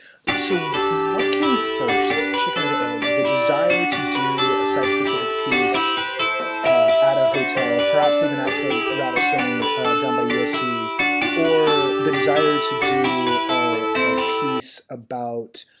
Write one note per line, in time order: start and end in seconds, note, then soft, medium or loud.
0.28 0.52 D4 medium
0.28 0.73 F#4 medium
0.28 0.51 G4 loud
0.51 0.74 G4 medium
0.51 0.73 B4 medium
0.73 1.17 D4 medium
0.73 1.18 G4 medium
0.73 1.17 A4 medium
1.19 1.42 D4 medium
1.19 1.55 G4 medium
1.19 1.41 G4 medium
1.42 1.85 E4 medium
1.42 1.85 G4 medium
1.53 1.89 A4 medium
1.88 2.10 D4 medium
1.88 2.10 F#4 medium
1.88 2.11 G4 medium
2.10 2.34 D4 medium
2.10 2.32 G4 loud
2.10 2.79 B4 medium
2.34 2.56 G4 soft
2.34 2.56 B4 medium
2.56 2.99 D4 medium
2.56 2.99 A4 medium
2.80 2.86 B4 medium
3.02 3.25 D4 medium
3.02 3.23 G4 medium
3.02 3.67 D5 medium
3.25 3.68 E4 medium
3.25 3.67 G4 medium
3.70 3.92 D4 medium
3.70 3.92 F#4 medium
3.92 4.16 D4 medium
3.92 4.38 F#4 medium
3.92 4.15 G4 loud
4.15 4.38 G4 medium
4.15 4.38 B4 medium
4.38 4.81 D4 soft
4.38 4.81 G4 medium
4.38 4.81 A4 medium
4.83 5.07 D4 medium
4.83 5.18 G4 medium
4.83 5.04 G4 medium
5.06 5.49 E4 medium
5.06 5.49 G4 medium
5.16 5.52 A4 medium
5.50 5.75 D4 medium
5.50 5.74 F#4 medium
5.50 5.75 G4 medium
5.72 5.97 E4 medium
5.72 5.97 G4 medium
5.72 6.39 C5 loud
5.97 6.20 G4 medium
5.97 6.19 B4 medium
6.19 6.63 E4 soft
6.19 6.63 A4 medium
6.41 6.65 C5 medium
6.63 6.88 E4 medium
6.63 6.87 G4 medium
6.63 7.35 E5 medium
6.88 7.32 E4 medium
6.88 7.31 G4 medium
7.32 7.56 D4 medium
7.32 7.57 F#4 medium
7.32 7.56 C5 medium
7.55 7.80 D4 medium
7.55 7.79 G4 medium
7.55 8.20 D5 medium
7.79 8.03 G4 medium
7.79 8.02 B4 medium
8.02 8.45 D4 medium
8.02 8.45 A4 medium
8.22 8.46 B4 medium
8.46 8.71 D4 medium
8.46 8.69 G4 medium
8.46 8.91 A4 medium
8.70 9.14 E4 medium
8.70 9.13 G4 medium
8.91 9.37 C5 medium
9.16 9.38 D4 medium
9.16 9.38 F#4 medium
9.37 9.62 D4 medium
9.37 9.62 G4 loud
9.37 9.60 B4 medium
9.60 9.85 G4 medium
9.60 10.48 A4 medium
9.60 9.84 B4 medium
9.85 10.28 D4 soft
9.85 10.27 A4 medium
10.30 10.53 D4 medium
10.30 10.52 G4 medium
10.53 10.96 E4 medium
10.53 10.96 G4 medium
10.99 11.21 D4 medium
10.99 11.21 F#4 medium
11.22 11.45 D4 medium
11.22 11.66 F#4 medium
11.22 11.44 G4 loud
11.45 11.67 G4 medium
11.45 11.67 B4 medium
11.67 12.10 D4 medium
11.67 12.12 G4 medium
11.67 12.10 A4 medium
12.13 12.36 D4 medium
12.13 12.45 G4 medium
12.13 12.35 G4 medium
12.36 12.79 E4 medium
12.36 12.78 G4 medium
12.47 12.82 A4 loud
12.82 13.04 D4 medium
12.82 13.04 F#4 medium
12.82 13.05 G4 medium
13.04 13.74 E4 medium
13.04 13.26 E4 medium
13.04 13.27 G4 loud
13.27 13.49 G4 medium
13.27 13.49 B4 medium
13.49 13.92 E4 soft
13.49 13.92 A4 medium
13.73 13.94 A4 medium
13.95 14.18 C4 medium
13.95 14.17 E4 medium
13.95 14.59 A4 medium
14.18 14.60 E4 soft
14.18 14.60 G4 medium